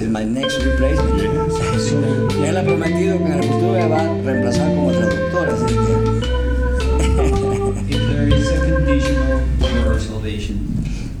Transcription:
0.43 C5
0.59 C2, ride
0.98 A4, kick, ride
1.15 E2, hi-hat pedal
1.55 ride
1.71 A2 B4, ride
2.27 G2 A4, hi-hat pedal, ride
2.68 G4, ride
2.83 F2 E4, ride
3.39 A2 F4, hi-hat pedal, ride
3.78 F4, ride
3.96 G2 E4, ride
4.34 D4
4.51 F2 D4, hi-hat pedal, ride
4.89 C5
4.93 ride
5.09 E2, ride
5.47 A4
5.65 A1, hi-hat pedal, ride
6.06 ride
6.22 B1 B4, ride
6.78 C2 A4, hi-hat pedal, ride
7.19 G4
7.34 G1, ride
7.90 A1 B4, hi-hat pedal, ride
8.30 C5, kick, ride
8.46 C2
9.03 B1, hi-hat pedal, ride
9.61 C2 C5, kick, snare, crash

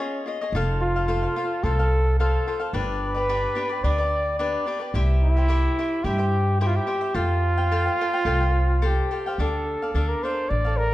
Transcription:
Already playing: C#4
0.00 F4 G#4 C#5 D#5
0.26 F4 G#4 C#5 D#5
0.41 G#4 C#5 D#5
0.52 F1 F4 A4 C5 F5
0.81 F4
0.96 A4 C5 F5
1.08 F4 A4 C5 F5
1.22 A4 C5 F5
1.36 F4 A4 C5 F5
1.64 C2 F4 A4 C5 F5
1.79 A4 C5 F5
2.19 F4 A4 C5 F5
2.47 F4 A4 C5 F5
2.60 A4 C5 F5
2.73 G1 D4 G4 B4 D5
3.06 B4
3.14 G4 B4 D5
3.29 D4 G4 B4 D5
3.55 D4 G4 B4 D5
3.69 G4 B4 D5
3.84 D2 D4 G4 B4 D5
3.98 G4 B4 D5
4.39 D4 G4 B4 D5
4.66 D4 G4 B4 D5
4.79 G4 B4 D5
4.94 C2 E4 G4 C5 E5
5.24 E4
5.37 G4 C5 E5
5.48 E4 G4 C5 E5
5.79 E4 G4 C5 E5
6.04 G2 E4 G4 C5 E5
6.18 G4 C5 E5
6.61 E4 G4 C5 E5
6.67 F4
6.76 G4
6.87 E4 G4 C5 E5
7.01 G4 C5 E5
7.14 F2 F4 A4 C5 F5 G5
7.58 C5 F5 G5
7.71 A4 C5 F5 G5
7.85 C5 F5 G5
8.01 A4 C5 F5 G5
8.13 C5 F5 G5
8.25 C2 A4 C5 F5 G5
8.40 C5 F5 G5
8.82 G4 A4 C5 F5 G5
9.11 A4 C5 F5 G5
9.26 C5 F5 G5
9.38 D2 D4 A4 D5 F5
9.82 A4 D5 F5
9.94 D2 D4 A4 D5 F5
10.09 A#4
10.23 D4 A4 C5 D5 F5
10.50 A1 D5
10.65 A4 D5 F5
10.78 A#4

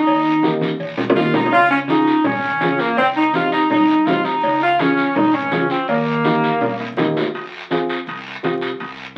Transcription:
Already playing: D#4
0.07 D#2, cowbell, high conga, long guiro
0.43 A#3 D#4 G4, high conga, short guiro
0.61 high conga, short guiro
0.80 A#1, cowbell, long guiro
0.97 A#1, low conga
1.10 low conga
1.16 D#2 A#3 D#4 F4 G4, low timbale, short guiro
1.34 D#4, low conga, short guiro
1.46 low conga
1.52 C#2 F4, cowbell, high conga, long guiro
1.71 C#4
1.88 C#4 D#4 F4 G#4, high conga, short guiro
2.07 short guiro
2.24 G#1 C#4, cowbell, high conga, low conga, long guiro
2.43 G#1
2.61 C#2 C#4 F4 G#4, high conga, low timbale, short guiro
2.79 A#3, short guiro
2.97 C2 C4, cowbell, high conga, long guiro
3.15 D#4
3.33 C4 D#4 F4 G4, high conga, short guiro
3.52 D#4, short guiro
3.70 G2 D#4, cowbell, high conga, low conga, long guiro
3.89 G2
4.06 C2 C4 D#4 F4 G4, high conga, low timbale, short guiro
4.25 D#4, short guiro
4.43 C#2, cowbell, high conga, long guiro
4.62 F4
4.79 C#4 F4 G#4, high conga, short guiro
4.98 short guiro
5.16 G#1 D#4, cowbell, high conga, low conga, long guiro
5.34 G#1 C#4
5.52 C#2 C#4 F4 G#4, high conga, low timbale, short guiro
5.70 C4, short guiro
5.88 D#2 A#3, cowbell, high conga, long guiro
6.25 A#3 D#4 G4, high conga, short guiro
6.44 short guiro
6.61 A#1, cowbell, high conga, low conga, long guiro
6.80 A#1, high timbale
6.97 D#2 A#3 D#4 G4, high conga, low conga, high timbale, short guiro
7.17 low timbale, short guiro
7.34 F2, high conga, high timbale, long guiro
7.71 C4 F4 G#4, high conga, high timbale, short guiro
7.89 high timbale, short guiro
8.07 C2, high conga, high timbale, long guiro
8.43 C2 C4 F4 G4, high conga, high timbale, short guiro
8.61 high timbale, short guiro
8.80 C2, high conga, high timbale, long guiro

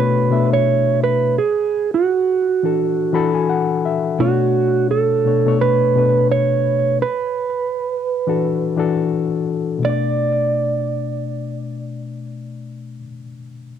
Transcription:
Already playing: B2 A3 D4 F#4 C#5
0.00 B4
0.30 B2 A3 D4 E5
0.53 C#5
1.03 B4
1.38 G#4
1.94 F#4
2.63 E3 D4 F#4 A4
3.13 E3 D4 F#4 A4 B5
3.35 G#5
3.49 F#5
3.85 E5
4.19 B2 A3 C#4 F#4 C#5
4.27 D4
4.91 A4
5.24 B2 A3 D4 C#5
5.45 B2 A3 D4 C#5
5.61 B4
5.96 B2 A3 D4 B4
6.32 C#5
7.02 B4
8.27 E3 D4 F#4 A4
8.77 E3 D4 F#4 A4
9.79 B2 A3
9.85 D4 D5
9.89 D5

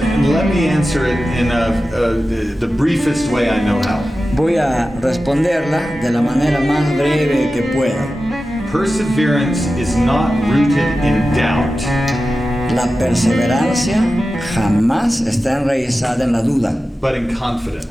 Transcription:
0.01 A3
0.30 G3
0.60 F3
0.88 E2 E3
2.70 A3
2.86 C4
2.99 D4
3.29 C4
3.57 B3
3.86 A3
4.14 G3
4.44 G#3
4.72 E3
5.01 F3
5.28 E3
6.18 D3
6.47 G4
6.75 F4
7.04 E4
7.18 C4
7.33 D4
7.60 C4
7.89 C#3
8.17 A3
8.32 C#4
8.45 A#3
8.59 G3
8.72 A3
9.46 F3
9.60 E2
9.88 B3
10.17 A3
10.43 G#3
10.71 E3
10.99 D3
11.29 D#2
11.56 B2
11.84 C#3
12.12 B2
13.00 F2
13.16 A3
13.29 C4
13.58 B3
13.87 A3
14.03 F3
14.18 G3
14.34 E3
14.49 F3
14.66 D3

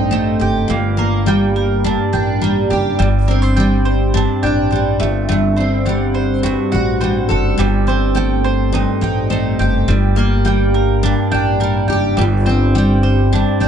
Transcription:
Already playing: A1 G2 G3 C4 D#4 C5 G5
0.11 A3 C5
0.40 F#1 G4 G5
0.68 G1 G2 A#3
0.97 A#3 A#4
1.26 G3 G5
1.56 A#4
1.84 G2 D4
2.13 A1 D4 G5
2.42 G3 A#4
2.70 F#1 G4 G5
2.99 G1 G2 G3
3.28 C4 A#4
3.42 C5
3.56 G3 G5
3.85 C5
4.14 G2 D4
4.43 A1 D4 G5
4.71 G3 C5
5.00 G1 G2 A3
5.29 G2 A3
5.56 C4 C5
5.86 G3 F#5
6.15 C5
6.43 G2 F#4
6.72 A1 F#4 F#5
7.01 G3 C5
7.29 F#1 A4 F#5
7.58 G1 G2 G3
7.87 C4 C5
8.15 A3 G5
8.44 C5
8.72 G2 D#4
9.01 A1 D#4 G5
9.30 A3 C5
9.59 F#1 G4 G5
9.88 G1 G2 G3
10.16 A#3 A#4
10.45 G3 G5
10.74 A#4
11.03 G2 D4
11.32 A1 D4 G5
11.60 G3 A#4
11.88 F#1 G4 G5
12.17 G1 G2 G3
12.46 C4 C5
12.75 G3 G5
13.03 C5
13.33 G2 D4
13.60 A1 D4 G5

